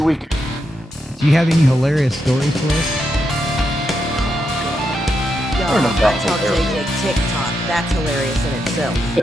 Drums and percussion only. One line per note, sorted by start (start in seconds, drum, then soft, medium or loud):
0.31 kick loud
0.31 open hi-hat medium
0.91 open hi-hat medium
1.51 snare medium
1.51 open hi-hat medium
1.96 snare soft
2.11 snare medium
2.25 snare medium
2.40 snare medium
2.55 snare medium
2.70 kick loud
2.70 crash loud
3.14 kick medium
3.29 open hi-hat medium
3.45 snare soft
3.59 kick medium
3.89 snare loud
3.89 open hi-hat soft
4.19 kick medium
4.48 open hi-hat medium
5.08 kick loud
5.08 open hi-hat medium
5.53 kick medium
5.68 open hi-hat medium
5.83 snare soft
5.97 kick medium
6.28 snare loud
6.28 open hi-hat medium
6.57 kick medium
6.87 open hi-hat medium
7.16 kick medium
7.16 crash medium
7.91 kick medium
8.06 open hi-hat medium
8.36 kick medium
8.66 snare loud
8.66 open hi-hat medium
8.96 kick medium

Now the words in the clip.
weekend. Do you have any hilarious stories for us? Oh God. Y'all, don't know I, about taught hilarious. JJ TikTok. That's hilarious in itself.